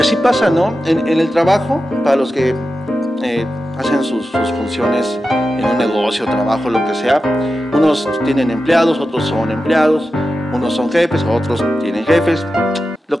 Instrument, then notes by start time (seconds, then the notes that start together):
upright piano
Already playing: G4 A#4
0.00 A#3 C4 D#4 D5
0.32 D#4 G4 C5
0.47 G1
0.95 A#3 C4 D#4
1.43 G1
1.91 A#3 C4 D#4
2.39 G1
2.88 A#3 C4 D#4
3.37 G1
3.83 A#3 C4 D#4 G4 C5
4.33 F2 G#4 C5 F5
4.81 G#3 D#4 F4 G#4 C5 D#5
5.24 F#5
5.30 C2 C5 D#5 G5
5.63 C5 D#5 G#5
5.78 G#3 D#4 F4
6.27 C2 C5 D#5 G#5
6.74 G#3 D#4 F4 G5
7.08 F5
7.24 C2 G#4 C5 D#5
7.72 G#3 D#4 F4 D5
8.05 D#4 G4 C5
8.20 C2
8.68 A#3 C4 D#4
9.17 G1 G2
9.65 A#3 C4 D#4
10.13 G1 G2
10.62 A#3 C4 D#4
11.11 G1 G2
11.59 A#3 C4 D#4 G4 A#4 D#5
12.07 G2 F4 B4 D5
12.54 G3 B3 F4 B4 F5
12.58 D5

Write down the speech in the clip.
así pasa, ¿no? En, el trabajo, para los que eh, hacen sus, sus, funciones en un negocio, trabajo, lo que sea, Unos tienen empleados, otros son empleados, unos son jefes, otros tienen jefes, lo